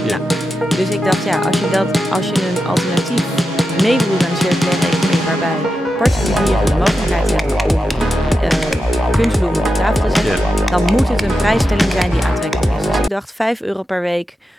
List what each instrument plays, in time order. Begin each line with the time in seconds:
Already playing: analog synth pad B2 D#3 G#3 D#4, riser
0.10 closed hi-hat
0.20 grand piano D#4
0.30 grand piano A#4, snare, closed hi-hat
0.41 grand piano D#4, closed hi-hat
0.51 grand piano D#4, closed hi-hat
0.61 grand piano A#4
0.71 grand piano D#4, snare, closed hi-hat
0.82 grand piano D#4
0.92 grand piano D#4, closed hi-hat
1.02 grand piano G#4
1.12 grand piano D#4, snare, closed hi-hat
1.23 grand piano D#4
1.33 grand piano G#4, closed hi-hat
1.43 grand piano D#4, closed hi-hat
1.53 grand piano D#4, snare, closed hi-hat
1.64 grand piano A#4
1.74 grand piano D#4, closed hi-hat
1.84 grand piano D#4
1.95 grand piano G#4, snare, closed hi-hat
2.05 grand piano D#4, closed hi-hat
2.15 grand piano D#4, closed hi-hat
2.25 grand piano D#4
2.36 grand piano B4, snare, closed hi-hat
2.46 grand piano D#4
2.56 grand piano A#4, closed hi-hat
2.67 grand piano D#4
2.77 analog synth pad C#3 E3 E4, grand piano B4, snare, closed hi-hat
2.87 grand piano C#4
2.97 grand piano A#4, snare, closed hi-hat
3.08 grand piano C#4, closed hi-hat
3.18 grand piano C#4, snare, closed hi-hat
3.28 grand piano C#4
3.38 snare, closed hi-hat
3.49 grand piano C#4
3.59 grand piano A#4, snare, closed hi-hat
3.69 grand piano C#4, closed hi-hat
3.79 grand piano C#4, snare, closed hi-hat
3.90 grand piano A#4
4.00 grand piano C#4, snare, closed hi-hat
4.10 grand piano C#4
4.21 grand piano C#4, snare, closed hi-hat
4.31 grand piano G#4
4.41 grand piano C#4, snare, closed hi-hat
4.51 grand piano C#4, snare
4.62 grand piano G#4, snare, closed hi-hat
4.72 grand piano C#4, snare, closed hi-hat
4.82 grand piano C#4, snare, closed hi-hat
4.93 grand piano A#4, snare
5.03 grand piano C#4, snare, closed hi-hat
5.13 grand piano C#4, snare
5.23 grand piano G#4
5.34 grand piano C#4
5.44 grand piano C#4
5.54 grand piano C#4
5.64 grand piano A#4
5.75 grand piano C#4
5.85 grand piano B4
5.95 grand piano C#4
6.05 wobble bass G#1, analog synth pad B2 D#3 G#3 D#4, kick, closed hi-hat, crash, impact
6.26 closed hi-hat
6.36 synth stab B3 D#4 G#4, closed hi-hat
6.47 closed hi-hat
6.67 wobble bass F#1, kick, closed hi-hat
6.88 snare, clap, closed hi-hat
6.98 closed hi-hat
7.08 wobble bass G#1, closed hi-hat
7.29 closed hi-hat
7.39 finger snap
7.49 closed hi-hat
7.60 finger snap
7.70 kick, closed hi-hat
7.90 detuned saw bass D#1, finger snap, closed hi-hat
8.01 synth stab B3 D#4 G#4, closed hi-hat
8.11 closed hi-hat
8.32 wobble bass F#1, kick, closed hi-hat
8.52 snare, clap, closed hi-hat
8.63 finger snap, closed hi-hat
8.73 wobble bass B1, finger snap, kick, closed hi-hat
8.93 closed hi-hat
9.14 detuned saw bass G#1, closed hi-hat
9.24 finger snap
9.34 wobble bass G#1, kick, closed hi-hat
9.55 closed hi-hat
9.65 synth stab B3 D#4 G#4, closed hi-hat
9.75 closed hi-hat
9.96 wobble bass F#1, kick, closed hi-hat
10.16 snare, clap, closed hi-hat
10.27 closed hi-hat
10.37 wobble bass G#1, closed hi-hat
10.58 closed hi-hat
10.68 finger snap
10.78 closed hi-hat
10.89 finger snap
10.99 kick, closed hi-hat
11.19 detuned saw bass D#1, finger snap, closed hi-hat
11.30 synth stab B3 D#4 G#4, closed hi-hat
11.40 closed hi-hat
11.60 detuned saw bass F#1, kick, closed hi-hat
11.81 wobble bass G#1, snare, clap, closed hi-hat
11.91 finger snap, closed hi-hat
12.01 finger snap, kick, closed hi-hat
12.12 detuned saw bass B1
12.22 closed hi-hat
12.43 closed hi-hat
12.53 wobble bass B1, finger snap
12.63 wobble bass G#1, analog synth pad F#4, kick, closed hi-hat
12.84 closed hi-hat
12.94 synth stab B3 D#4 G#4, closed hi-hat
13.04 closed hi-hat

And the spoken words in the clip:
Ja. Nou, dus ik dacht, ja, als je, dat, als je een alternatief mee wil doen aan de circulaire economie, waarbij particulieren de mogelijkheid hebben om eh, kunstbloemen op tafel te zetten, Ja. dan moet het een prijsstelling zijn die aantrekkelijk is. Dus ik dacht, 5 euro per week,